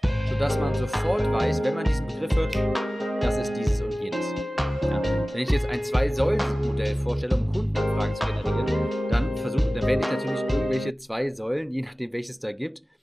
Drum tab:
CC |x---------------|----------------|----------------|
HH |xxxxxxxxxxxxxxxx|xxxxxxxxxxxxxxxx|xxxxxxxxxxxxxxxx|
CP |----x-------x---|----x-------x---|----x-------x---|
BD |o-------o-o---o-|o-------o-o-----|o-------o-o---o-|